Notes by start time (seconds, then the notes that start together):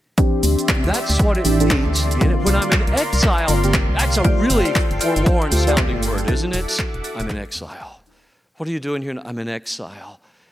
0.17 E3 C4 D4 G4 D5 E5 C6, kick, closed hi-hat, shaker
0.43 D2, open hi-hat, shaker
0.59 closed hi-hat, shaker
0.69 kick, clap, closed hi-hat, shaker
0.84 D2, closed hi-hat
0.94 open hi-hat, shaker
1.09 D2, closed hi-hat, shaker
1.19 kick, closed hi-hat, shaker
1.35 closed hi-hat
1.45 A1 E3 C4 D4 G4, open hi-hat, shaker
1.60 E3 C4 D4 A4, closed hi-hat, shaker
1.70 kick, clap, closed hi-hat, shaker
1.86 D2
1.96 open hi-hat, shaker
2.11 closed hi-hat, shaker
2.21 D3 A#3 C4 F4 A#4 F5, kick, closed hi-hat, shaker
2.46 C2, open hi-hat, shaker
2.62 closed hi-hat, shaker
2.72 kick, clap, closed hi-hat, shaker
2.87 C2, closed hi-hat
2.97 open hi-hat, shaker
3.13 C2, closed hi-hat, shaker
3.23 kick, clap, closed hi-hat, shaker
3.38 closed hi-hat
3.48 G1 D3 A#3 C4 F4, open hi-hat, shaker
3.63 D3 A#3 C4 G4, closed hi-hat, shaker
3.74 kick, clap, closed hi-hat, shaker
3.89 C2
3.99 open hi-hat, shaker
4.15 closed hi-hat, shaker
4.24 A3 F4 G4 A4 C5 D5 G5, kick, closed hi-hat, shaker
4.50 G1, open hi-hat, shaker
4.65 F4 D5, closed hi-hat, shaker
4.75 kick, clap, closed hi-hat, shaker
4.91 G1, closed hi-hat
5.01 F4 D5, open hi-hat, shaker
5.16 G1, closed hi-hat, shaker
5.26 kick, closed hi-hat, shaker
5.42 closed hi-hat
5.52 D2 A3 F4 G4 C5, open hi-hat, shaker
5.67 A3 F4 G4 D5, closed hi-hat, shaker
5.77 kick, clap, closed hi-hat, shaker
5.92 G1
6.03 open hi-hat, shaker
6.18 closed hi-hat, shaker
6.28 F#3 D4 E4 F#4 A4 E5 F#5 D6, kick, closed hi-hat, shaker
6.53 E1, open hi-hat, shaker
6.69 F#4 A4, closed hi-hat, shaker
6.79 kick, clap, closed hi-hat, shaker
6.94 E1, closed hi-hat
7.04 F#4 A4, open hi-hat, shaker
7.20 E1, closed hi-hat, shaker
7.30 kick, clap, closed hi-hat, shaker
7.45 closed hi-hat
7.55 E2, open hi-hat, shaker
7.71 closed hi-hat, shaker
7.80 kick, clap, closed hi-hat, shaker
7.96 D1
8.06 F#3 D4 E4 B4, open hi-hat, shaker
8.21 closed hi-hat, shaker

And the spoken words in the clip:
And that's what it means to be in it. When I'm in exile, that's a really forlorn sounding word, isn't it? I'm in exile. What are you doing here? I'm in exile.